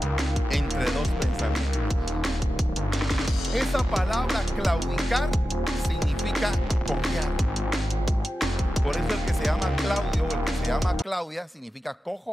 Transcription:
0.00 0.52 C#2 loud
0.00 3.24 D#4 medium
0.00 3.24 A#4 medium
0.00 3.24 F5 medium
0.00 3.24 G5 medium
0.00 closed hi-hat medium
0.19 snare loud
0.19 closed hi-hat medium
0.36 kick medium
0.36 closed hi-hat medium
0.53 1.38 D#1 loud
0.53 kick loud
0.53 closed hi-hat medium
0.70 closed hi-hat medium
0.88 snare loud
0.88 closed hi-hat medium
1.05 kick medium
1.05 closed hi-hat medium
1.22 kick loud
1.22 closed hi-hat medium
1.39 1.89 C#2 loud
1.39 closed hi-hat medium
1.56 snare loud
1.56 closed hi-hat medium
1.73 closed hi-hat medium
1.90 2.75 D#1 loud
1.90 kick loud
1.90 closed hi-hat loud
2.08 closed hi-hat medium
2.25 snare loud
2.25 closed hi-hat medium
2.42 kick medium
2.42 closed hi-hat medium
2.59 kick loud
2.59 closed hi-hat medium
2.76 3.26 G1 medium
2.76 closed hi-hat medium
2.93 snare medium
2.93 closed hi-hat medium
3.02 snare medium
3.10 kick medium
3.10 snare medium
3.10 closed hi-hat medium
3.19 snare medium
3.28 3.88 F1 loud
3.28 8.72 F4 medium
3.28 8.72 C5 medium
3.28 11.02 G5 medium
3.28 8.72 G#5 medium
3.28 kick loud
3.28 closed hi-hat loud
3.28 crash medium
3.45 closed hi-hat medium
3.62 snare loud
3.62 closed hi-hat loud
3.79 kick medium
3.79 closed hi-hat medium
3.88 4.12 E1 loud
3.96 kick loud
3.96 closed hi-hat medium
4.13 4.63 D#1 loud
4.13 closed hi-hat medium
4.30 snare loud
4.30 closed hi-hat medium
4.48 closed hi-hat medium
4.65 5.49 F1 medium
4.65 kick loud
4.65 closed hi-hat medium
4.82 closed hi-hat medium
4.99 snare loud
4.99 closed hi-hat medium
5.16 closed hi-hat medium
5.33 kick loud
5.33 closed hi-hat medium
5.50 6.01 D#1 medium
5.50 closed hi-hat medium
5.68 snare loud
5.68 closed hi-hat medium
5.85 kick medium
5.85 closed hi-hat medium
6.02 6.86 F1 loud
6.02 kick loud
6.02 closed hi-hat medium
6.19 closed hi-hat medium
6.36 snare loud
6.36 closed hi-hat medium
6.53 kick medium
6.53 closed hi-hat medium
6.70 kick loud
6.70 closed hi-hat medium
6.88 7.38 D#1 loud
6.88 closed hi-hat medium
7.05 snare loud
7.05 closed hi-hat medium
7.22 closed hi-hat medium
7.39 8.23 G#1 medium
7.39 kick loud
7.39 closed hi-hat medium
7.56 closed hi-hat medium
7.73 snare loud
7.73 closed hi-hat medium
7.90 closed hi-hat medium
8.08 kick loud
8.08 closed hi-hat medium
8.25 closed hi-hat medium
8.42 8.75 F1 medium
8.42 snare loud
8.42 closed hi-hat medium
8.59 kick medium
8.59 closed hi-hat medium
8.76 9.36 D#1 medium
8.76 11.02 D#4 medium
8.76 11.02 A#4 medium
8.76 11.02 F5 medium
8.76 kick loud
8.76 closed hi-hat medium
8.93 closed hi-hat medium
9.10 snare loud
9.10 closed hi-hat medium
9.28 kick medium
9.28 closed hi-hat medium
9.36 9.61 D1 medium
9.45 kick loud
9.45 closed hi-hat medium
9.62 10.12 C#2 medium
9.62 closed hi-hat medium
9.79 snare loud
9.79 closed hi-hat medium
9.96 closed hi-hat medium
10.13 10.73 D#1 loud
10.13 kick loud
10.13 closed hi-hat medium
10.30 closed hi-hat medium
10.48 snare loud
10.48 closed hi-hat medium
10.65 closed hi-hat medium
10.73 10.98 D1 loud
10.82 kick loud
10.82 closed hi-hat medium
10.99 11.02 C#2 medium
10.99 closed hi-hat medium

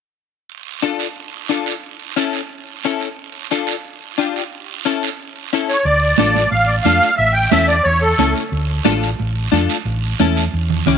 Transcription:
0.49 long guiro medium
0.82 1.06 D4 medium
0.82 1.06 F4 medium
0.82 1.06 A4 medium
0.82 short guiro medium
0.99 short guiro medium
1.16 long guiro medium
1.49 1.73 D4 medium
1.49 1.73 F4 soft
1.49 1.73 A4 medium
1.49 short guiro medium
1.66 short guiro medium
1.83 long guiro medium
2.16 2.40 C#4 medium
2.16 2.40 E4 medium
2.16 2.40 A4 medium
2.16 short guiro medium
2.33 short guiro medium
2.49 long guiro medium
2.84 3.08 C#4 medium
2.84 3.08 E4 soft
2.84 3.08 A4 medium
2.84 short guiro medium
3.00 short guiro medium
3.16 long guiro medium
3.51 3.74 D4 medium
3.51 3.74 F4 medium
3.51 3.75 A4 medium
3.51 short guiro medium
3.67 short guiro medium
3.85 long guiro medium
4.18 4.41 D4 medium
4.18 4.41 F4 medium
4.18 4.42 G4 medium
4.18 short guiro medium
4.36 short guiro medium
4.53 long guiro medium
4.85 5.08 C#4 medium
4.85 5.08 E4 medium
4.85 5.09 A4 medium
4.85 short guiro medium
5.03 short guiro medium
5.20 long guiro medium
5.53 5.76 C#4 medium
5.53 5.76 E4 medium
5.53 5.76 A4 medium
5.53 short guiro medium
5.69 5.84 C#5 medium
5.69 short guiro medium
5.85 6.12 D2 medium
5.85 6.17 D5 medium
5.85 high conga soft
5.85 long guiro medium
6.18 6.45 A1 medium
6.18 6.42 D4 medium
6.18 6.42 F4 medium
6.18 6.42 A4 medium
6.18 6.50 D5 medium
6.18 high conga medium
6.18 short guiro medium
6.35 high conga medium
6.35 short guiro medium
6.51 6.79 A1 medium
6.51 6.69 F5 medium
6.51 high conga soft
6.51 long guiro medium
6.67 6.75 D5 medium
6.83 6.98 F2 medium
6.83 7.09 D4 medium
6.83 7.09 F4 medium
6.83 7.09 A4 medium
6.83 7.15 F5 loud
6.83 high conga medium
6.83 short guiro medium
7.03 short guiro medium
7.17 7.45 A1 medium
7.17 7.33 E5 medium
7.17 high conga soft
7.17 long guiro medium
7.33 7.50 G5 medium
7.51 7.79 E2 medium
7.51 7.76 C#4 medium
7.51 7.76 E4 medium
7.51 7.76 A4 medium
7.51 7.67 E5 medium
7.51 high conga medium
7.51 short guiro medium
7.68 7.86 D5 medium
7.68 short guiro medium
7.84 8.12 E2 medium
7.84 8.02 C#5 medium
7.84 high conga soft
7.84 long guiro medium
8.02 8.33 A4 medium
8.18 8.32 C#2 medium
8.18 8.43 C#4 medium
8.18 8.43 E4 medium
8.18 8.43 A4 medium
8.18 high conga medium
8.18 short guiro soft
8.36 short guiro medium
8.52 8.79 D2 medium
8.52 high conga soft
8.52 long guiro medium
8.85 9.13 A1 medium
8.85 9.09 D4 medium
8.85 9.09 F4 medium
8.85 9.09 A4 medium
8.85 high conga loud
8.85 short guiro medium
9.03 short guiro medium
9.19 9.46 A1 medium
9.19 high conga soft
9.19 long guiro medium
9.52 9.66 F2 medium
9.52 9.76 D4 medium
9.52 9.76 F4 medium
9.52 9.76 A4 medium
9.52 high conga medium
9.52 short guiro medium
9.69 short guiro medium
9.85 10.13 A1 medium
9.85 high conga soft
9.85 long guiro medium
10.19 10.46 E2 medium
10.19 10.43 C#4 medium
10.19 10.43 E4 medium
10.19 10.44 A4 medium
10.19 high conga medium
10.19 short guiro medium
10.37 short guiro medium
10.53 10.80 E2 medium
10.53 long guiro medium
10.70 low conga medium
10.86 10.97 C#2 medium
10.86 10.97 C#4 medium
10.86 10.97 E4 medium
10.86 10.97 G4 medium
10.86 low conga medium
10.86 short guiro medium

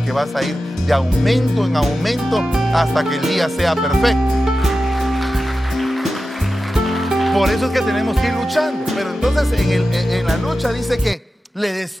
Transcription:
0.00 0.37 A#4 loud
0.06 0.40 F3 soft
0.06 0.41 A#3 soft
0.06 0.42 D4 medium
0.06 0.41 A#4 medium
0.06 ride soft
0.41 1.11 F3 medium
0.41 1.12 A#3 medium
0.41 1.12 D4 medium
0.41 1.12 A#4 medium
0.41 snare medium
0.41 ride medium
0.77 1.11 F2 loud
0.77 ride medium
1.12 2.49 A#1 medium
1.12 1.47 A#2 loud
1.12 1.47 D3 medium
1.12 1.48 F3 medium
1.12 1.47 C4 loud
1.12 1.47 D4 loud
1.12 1.46 A#4 loud
1.12 kick medium
1.12 ride medium
1.12 shaker medium
1.47 1.81 F3 soft
1.47 1.81 C4 medium
1.47 1.82 D4 medium
1.47 1.83 A#4 medium
1.47 ride soft
1.47 shaker medium
1.82 2.17 F3 medium
1.82 2.18 C4 medium
1.82 2.17 D4 medium
1.82 2.16 A#4 medium
1.82 kick medium
1.82 snare loud
1.82 ride medium
1.82 shaker medium
2.00 shaker soft
2.17 2.88 F3 soft
2.17 2.88 C4 soft
2.17 2.87 D4 soft
2.17 2.36 G4 medium
2.17 2.86 A#4 medium
2.17 ride soft
2.17 shaker medium
2.36 2.53 F4 medium
2.52 2.86 A#1 medium
2.52 3.05 G4 loud
2.52 kick medium
2.52 ride medium
2.52 shaker medium
2.70 shaker soft
2.87 3.22 F3 soft
2.87 3.22 C4 soft
2.87 3.23 D4 soft
2.87 3.23 A#4 medium
2.87 ride medium
2.87 shaker medium
3.06 3.22 A4 medium
3.23 3.93 F3 medium
3.23 3.93 C4 medium
3.23 3.94 D4 medium
3.23 3.76 A#4 loud
3.23 3.94 A#4 medium
3.23 snare medium
3.23 ride medium
3.23 shaker loud
3.58 3.92 F2 loud
3.58 ride medium
3.58 shaker medium
3.77 3.95 A4 loud
3.77 shaker soft
3.93 5.31 C2 loud
3.93 4.29 C3 medium
3.93 4.29 G3 medium
3.93 4.29 C4 medium
3.93 4.29 E4 medium
3.93 4.48 G4 medium
3.93 4.27 G4 medium
3.93 kick medium
3.93 ride medium
3.93 shaker medium
4.28 4.63 C4 soft
4.28 4.64 E4 medium
4.28 4.64 G4 medium
4.28 ride medium
4.28 shaker medium
4.47 4.65 A4 loud
4.63 4.99 G3 medium
4.63 5.00 C4 medium
4.63 4.99 E4 medium
4.63 6.02 G4 loud
4.63 4.98 G4 medium
4.63 kick medium
4.63 snare loud
4.63 ride medium
4.63 shaker loud
4.83 shaker soft
4.99 5.71 C4 soft
4.99 5.70 E4 soft
4.99 5.68 G4 medium
4.99 ride medium
4.99 shaker medium
5.35 5.68 C2 medium
5.35 kick medium
5.35 ride medium
5.35 shaker loud
5.53 shaker soft
5.70 6.04 C4 medium
5.70 6.05 E4 medium
5.70 6.05 G4 medium
5.70 ride medium
5.70 shaker medium
6.05 6.75 G3 medium
6.05 6.75 C4 medium
6.05 6.76 E4 medium
6.05 6.75 G4 medium
6.05 snare medium
6.05 ride medium
6.05 shaker medium
6.40 6.74 G2 loud
6.40 ride medium
6.40 shaker medium
6.58 shaker soft
6.75 8.13 F2 medium
6.75 7.11 F3 medium
6.75 7.11 A3 medium
6.75 7.11 C4 medium
6.75 7.10 F4 medium
6.75 7.09 G4 loud
6.75 7.11 A4 loud
6.75 kick medium
6.75 ride medium
6.75 shaker medium
7.10 7.45 C4 soft
7.10 7.46 F4 soft
7.10 7.46 G4 medium
7.10 7.79 G4 loud
7.10 ride soft
7.10 shaker medium
7.45 7.81 A3 medium
7.45 7.82 C4 medium
7.45 7.82 F4 medium
7.45 7.80 G4 medium
7.45 kick medium
7.45 snare loud
7.45 ride medium
7.45 shaker medium
7.63 shaker soft
7.80 8.52 C4 soft
7.80 8.52 F4 medium
7.80 8.17 G4 medium
7.80 8.50 G4 medium
7.80 ride soft
7.80 shaker medium
8.16 8.50 F2 medium
8.16 9.22 C4 loud
8.16 kick medium
8.16 ride medium
8.16 shaker medium
8.33 shaker soft
8.52 8.86 C4 soft
8.52 8.87 F4 medium
8.52 8.87 G4 medium
8.52 ride medium
8.52 shaker medium
8.86 9.58 A3 medium
8.86 9.58 C4 medium
8.86 9.58 F4 medium
8.86 9.58 G4 medium
8.86 snare medium
8.86 ride medium
8.86 shaker loud
9.22 9.56 C2 medium
9.22 11.13 D4 medium
9.22 ride medium
9.22 shaker medium
9.40 shaker soft
9.57 10.95 A#1 medium
9.57 9.93 A#2 medium
9.57 9.93 D3 medium
9.57 9.93 F3 medium
9.57 9.92 A#3 medium
9.57 9.92 D4 loud
9.57 9.91 A#4 medium
9.57 kick loud
9.57 ride medium
9.57 shaker medium
9.93 10.27 F3 soft
9.93 10.28 A#3 medium
9.93 10.28 D4 soft
9.93 10.28 A#4 medium
9.93 ride medium
9.93 shaker medium
10.11 shaker soft
10.28 10.64 F3 medium
10.28 10.64 A#3 medium
10.28 10.64 D4 medium
10.28 10.63 A#4 medium
10.28 kick medium
10.28 snare medium
10.28 ride medium
10.28 shaker medium
10.47 shaker soft
10.63 11.13 F3 medium
10.63 11.13 A#3 soft
10.63 11.13 D4 medium
10.63 11.13 A#4 medium
10.63 ride medium
10.63 shaker medium
10.99 11.13 A#1 medium
10.99 kick medium
10.99 ride medium
10.99 shaker medium

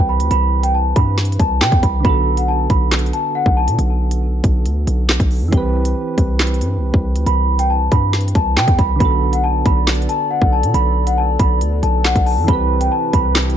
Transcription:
0.00 0.21 C2 loud
0.00 1.99 E3 medium
0.00 2.00 C4 medium
0.00 2.02 G4 medium
0.00 2.03 B4 medium
0.09 0.28 B5 medium
0.20 0.30 D2 loud
0.20 closed hi-hat medium
0.31 0.93 C2 loud
0.31 0.61 B5 medium
0.31 closed hi-hat medium
0.63 0.73 G5 medium
0.63 closed hi-hat medium
0.74 0.93 A5 medium
0.96 1.38 G2 loud
0.96 1.15 B5 medium
0.96 kick medium
0.96 closed hi-hat medium
1.18 snare medium
1.18 closed hi-hat medium
1.25 closed hi-hat medium
1.32 closed hi-hat medium
1.40 1.63 C2 loud
1.40 1.58 A5 medium
1.40 kick medium
1.40 closed hi-hat medium
1.61 1.72 C3 loud
1.61 1.80 G5 medium
1.61 snare loud
1.61 clap loud
1.72 1.83 E2 loud
1.72 kick loud
1.72 closed hi-hat medium
1.83 2.04 C2 loud
1.83 2.02 B5 medium
1.83 kick loud
1.83 closed hi-hat medium
2.00 5.46 D3 medium
2.00 5.48 B3 medium
2.05 2.67 B1 loud
2.05 5.49 F#4 medium
2.05 2.35 B5 loud
2.05 kick loud
2.05 closed hi-hat medium
2.09 5.51 A4 medium
2.37 2.47 F#5 medium
2.37 closed hi-hat medium
2.48 2.67 A5 medium
2.70 3.12 B1 loud
2.70 2.89 B5 medium
2.70 kick medium
2.70 closed hi-hat medium
2.92 snare loud
2.92 clap medium
2.92 closed hi-hat medium
2.99 closed hi-hat medium
3.06 closed hi-hat soft
3.13 3.32 A5 medium
3.13 closed hi-hat medium
3.35 3.54 F#5 medium
3.46 3.69 B1 loud
3.46 kick loud
3.57 3.76 A5 medium
3.68 3.78 B2 loud
3.68 closed hi-hat medium
3.79 4.41 B1 loud
3.79 closed hi-hat medium
4.11 closed hi-hat medium
4.44 4.67 B1 loud
4.44 kick medium
4.44 closed hi-hat medium
4.66 4.86 D2 loud
4.66 closed hi-hat medium
4.87 5.19 B1 loud
4.87 closed hi-hat medium
5.09 snare loud
5.09 clap loud
5.20 5.43 B1 loud
5.20 kick loud
5.20 closed hi-hat medium
5.31 open hi-hat medium
5.42 5.52 F#2 loud
5.48 8.94 E3 medium
5.48 8.96 C4 medium
5.53 5.94 C2 loud
5.53 8.97 G4 medium
5.53 kick loud
5.53 closed hi-hat medium
5.57 8.99 B4 medium
5.85 closed hi-hat medium
6.18 6.63 C2 loud
6.18 kick medium
6.18 closed hi-hat medium
6.39 snare loud
6.39 clap medium
6.39 closed hi-hat medium
6.47 closed hi-hat medium
6.54 closed hi-hat soft
6.61 6.79 G2 loud
6.61 closed hi-hat medium
6.78 6.93 C2 loud
6.94 7.17 C2 loud
6.94 kick loud
7.16 7.26 D2 loud
7.16 closed hi-hat medium
7.26 7.89 C2 loud
7.26 7.57 B5 medium
7.26 closed hi-hat medium
7.59 7.68 G5 medium
7.59 closed hi-hat medium
7.70 7.89 A5 medium
7.92 8.33 G2 loud
7.92 8.10 B5 medium
7.92 kick medium
7.92 closed hi-hat medium
8.13 snare medium
8.13 closed hi-hat medium
8.21 closed hi-hat medium
8.28 closed hi-hat medium
8.35 8.58 C2 loud
8.35 8.54 A5 medium
8.35 kick medium
8.35 closed hi-hat medium
8.57 8.67 C3 loud
8.57 8.76 G5 medium
8.57 snare loud
8.57 clap loud
8.68 8.78 E2 loud
8.68 kick loud
8.68 closed hi-hat medium
8.79 9.00 C2 loud
8.79 8.97 B5 medium
8.79 kick loud
8.79 closed hi-hat medium
8.96 12.42 D3 medium
8.96 12.43 B3 medium
9.00 9.63 B1 loud
9.00 12.45 F#4 medium
9.00 12.45 A4 medium
9.00 13.57 B4 medium
9.00 12.45 D5 medium
9.00 9.31 B5 loud
9.00 kick loud
9.00 closed hi-hat medium
9.05 12.46 A4 medium
9.33 9.42 F#5 medium
9.33 closed hi-hat medium
9.44 9.62 A5 medium
9.66 10.07 B1 loud
9.66 9.84 B5 medium
9.66 kick medium
9.66 closed hi-hat medium
9.87 snare loud
9.87 clap medium
9.87 closed hi-hat medium
9.95 closed hi-hat medium
10.02 closed hi-hat soft
10.09 10.28 A5 medium
10.09 closed hi-hat medium
10.31 10.49 F#5 medium
10.42 10.65 B1 loud
10.42 kick loud
10.53 10.71 A5 medium
10.63 10.74 B2 loud
10.63 closed hi-hat medium
10.74 11.37 B1 loud
10.74 11.05 B5 loud
10.74 closed hi-hat medium
11.07 11.16 F#5 medium
11.07 closed hi-hat medium
11.18 11.36 A5 medium
11.39 11.63 B1 loud
11.39 11.58 B5 medium
11.39 kick medium
11.39 closed hi-hat medium
11.61 11.82 D2 loud
11.61 closed hi-hat medium
11.83 12.14 B1 loud
11.83 12.02 A5 medium
11.83 closed hi-hat medium
12.05 12.23 F#5 medium
12.05 snare loud
12.05 clap loud
12.16 12.39 B1 loud
12.16 kick loud
12.16 closed hi-hat medium
12.26 12.45 A5 medium
12.26 open hi-hat medium
12.37 12.48 F#2 loud
12.44 13.57 C3 medium
12.44 13.57 E3 medium
12.44 13.57 C4 medium
12.44 13.57 E4 medium
12.48 12.90 C2 loud
12.48 13.57 G4 medium
12.48 12.79 B5 loud
12.48 kick loud
12.48 closed hi-hat medium
12.53 13.57 B4 medium
12.81 12.90 G5 medium
12.81 closed hi-hat medium
12.92 13.10 A5 medium
13.13 13.57 C2 loud
13.13 13.32 B5 medium
13.13 kick medium
13.13 closed hi-hat medium
13.35 snare loud
13.35 clap medium
13.35 closed hi-hat medium
13.42 closed hi-hat medium
13.50 closed hi-hat soft

